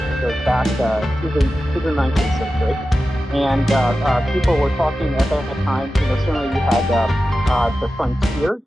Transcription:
Already playing: fingered electric bass D2, clean electric guitar F#3 C4 D4 A4, tonewheel organ A3 C4 D4 F#4
0.12 lead electric guitar C5
0.27 tonewheel organ A3 C4 D4 F#4, lead electric guitar D5, muted clean electric guitar stroke
0.46 fingered electric bass C2, clean electric guitar C4 D4 A4
0.65 muted clean electric guitar stroke, snare, ride bell
0.84 muted clean electric guitar stroke
1.02 fingered electric bass D2, clean electric guitar F#3 C4 D4 A4
1.22 tonewheel organ A3 C4 D4 A4, muted clean electric guitar stroke
1.41 fingered electric bass D2, kick, ride bell
1.60 muted clean electric guitar stroke
1.79 muted fingered electric bass stroke
1.98 fingered electric bass D2, muted clean electric guitar stroke
2.16 clean electric guitar F#3 C4 D4 A4, lead electric guitar F#5, kick, snare, ride bell
2.35 tonewheel organ A3 C4 D4 F#4
2.54 fingered electric bass D2, muted clean electric guitar stroke
2.73 muted clean electric guitar stroke
2.92 fingered electric bass C2, tonewheel organ G3 C4 D#4 G4, clean electric guitar G3 C4 D#4 G4, kick, ride bell
3.29 tonewheel organ G3 C4 D#4 G4, muted clean electric guitar stroke
3.50 fingered electric bass A1, clean electric guitar C4 D#4 G4
3.68 lead electric guitar C5, muted clean electric guitar stroke, snare, ride bell
3.88 muted clean electric guitar stroke
4.06 fingered electric bass C2, clean electric guitar G3 C4 D#4 G4, lead electric guitar F5
4.25 tonewheel organ G3 C4 D#4 G4, lead electric guitar C5, muted clean electric guitar stroke
4.44 fingered electric bass C2, lead electric guitar C5, kick, ride bell
4.63 muted clean electric guitar stroke
4.82 muted fingered electric bass stroke
5.01 fingered electric bass C2, muted clean electric guitar stroke
5.19 clean electric guitar G3 C4 D#4 G4, kick, snare, ride bell
5.39 tonewheel organ G3 C4 D#4 G4
5.57 fingered electric bass G2, muted clean electric guitar stroke
5.77 muted clean electric guitar stroke
5.95 fingered electric bass G1, tonewheel organ G3 A#3 D4 G4, clean electric guitar G3 A#3 D4 A#4, lead electric guitar D5, kick, ride bell
6.33 tonewheel organ G3 A#3 D4 G4, lead electric guitar F5, muted clean electric guitar stroke
6.52 fingered electric bass F1, clean electric guitar A#3 D4 A#4, lead electric guitar G5
6.70 muted clean electric guitar stroke, snare, ride bell
6.90 lead electric guitar A#5, muted clean electric guitar stroke
7.09 fingered electric bass G1, clean electric guitar G3 A#3 D4 A#4
7.28 tonewheel organ G3 A#3 D4 G4, muted clean electric guitar stroke
7.32 lead electric guitar C6
7.46 fingered electric bass C2, clean electric guitar G3 C4 D#4 G4, kick, ride bell
7.50 lead electric guitar C6
7.66 muted clean electric guitar stroke
7.86 muted fingered electric bass stroke
8.03 fingered electric bass C2, muted clean electric guitar stroke
8.22 clean electric guitar G3 C4 D#4 G4, kick, snare, ride bell
8.43 tonewheel organ G3 C4 D#4 G4

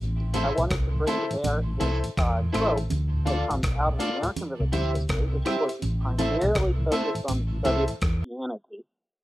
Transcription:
0.00 fingered electric bass A1
0.21 tonewheel organ A2 E3
0.34 tonewheel organ A3 C4 E4, grand piano E4 A4 C5 E5, clean electric guitar E4 A4 C5, closed hi-hat, low conga
0.57 fingered electric bass B1, tonewheel organ A2 E3, closed hi-hat
0.71 fingered electric bass C2, kick, cross-stick, closed hi-hat
0.94 tonewheel organ A2 E3
1.07 tonewheel organ A3 C4 E4, clean electric guitar E4 A4 C5, grand piano E4 A4 C5 E5, closed hi-hat
1.30 tonewheel organ A2 E3, closed hi-hat
1.44 fingered electric bass A1, closed hi-hat, low conga
1.67 tonewheel organ A2 E3
1.80 fingered electric bass C2, tonewheel organ A3 C4 E4, grand piano E4 A4 C5 E5, clean electric guitar E4 A4 C5, closed hi-hat, low conga
2.03 tonewheel organ A2 E3, muted clean electric guitar stroke, closed hi-hat
2.17 fingered electric bass E2, kick, cross-stick, closed hi-hat
2.40 tonewheel organ A2 E3
2.53 fingered electric bass A1, tonewheel organ A3 C4 E4, clean electric guitar E4 A4 C5, grand piano E4 A4 C5 E5, cross-stick, closed hi-hat
2.77 tonewheel organ A2 E3, closed hi-hat
2.90 fingered electric bass D2, closed hi-hat, low conga
3.13 tonewheel organ D2 A2
3.25 tonewheel organ A3 D4 F4, grand piano F4 A4 D5 F5, clean electric guitar F4 A4 D5, closed hi-hat, low conga
3.50 fingered electric bass A1, tonewheel organ D2 A2, closed hi-hat
3.63 fingered electric bass B1, kick, cross-stick, closed hi-hat
3.86 tonewheel organ D2 A2
3.99 tonewheel organ A3 D4 F4, grand piano F4 A4 D5 F5, clean electric guitar F4 A4 D5, closed hi-hat
4.23 tonewheel organ D2 A2, closed hi-hat
4.36 closed hi-hat, low conga
4.59 fingered electric bass C2, tonewheel organ C3
4.72 fingered electric bass D2, tonewheel organ G3 C4 E4, grand piano E4 G4 C5 E5, clean electric guitar G4 C5 E5, closed hi-hat, low conga
4.95 tonewheel organ C3, closed hi-hat
5.09 fingered electric bass C2, kick, cross-stick, closed hi-hat
5.33 tonewheel organ C3
5.45 tonewheel organ G3 C4 E4, grand piano E4 G4 C5 E5, clean electric guitar G4 C5 E5, cross-stick, closed hi-hat
5.68 muted clean electric guitar stroke, closed hi-hat
5.82 fingered electric bass A1, closed hi-hat, low conga
6.06 tonewheel organ A2 E3
6.18 tonewheel organ A3 C4 E4, grand piano E4 A4 C5 E5, clean electric guitar A4 C5 E5, closed hi-hat, low conga
6.41 fingered electric bass B1, tonewheel organ A2 E3, closed hi-hat
6.55 fingered electric bass C2, kick, cross-stick, closed hi-hat
6.78 tonewheel organ A2 E3
6.91 tonewheel organ A3 C4 E4, grand piano E4 A4 C5 E5, clean electric guitar A4 C5 E5, closed hi-hat
7.15 tonewheel organ A2 E3, closed hi-hat
7.28 fingered electric bass A1, closed hi-hat, low conga
7.52 tonewheel organ A2 E3
7.64 fingered electric bass C2, tonewheel organ A3 C4 E4, grand piano E4 A4 C5 E5, clean electric guitar A4 C5 E5, closed hi-hat, low conga
7.88 tonewheel organ A2 E3, muted clean electric guitar stroke, closed hi-hat
8.02 fingered electric bass E2, kick, cross-stick, closed hi-hat

